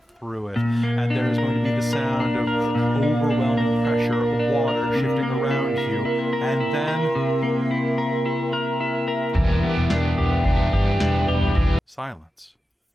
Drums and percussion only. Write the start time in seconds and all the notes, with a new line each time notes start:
9.35 kick, floor tom
9.90 snare
10.18 floor tom
10.45 kick, floor tom
10.73 kick
11.00 snare
11.42 floor tom
11.55 kick, floor tom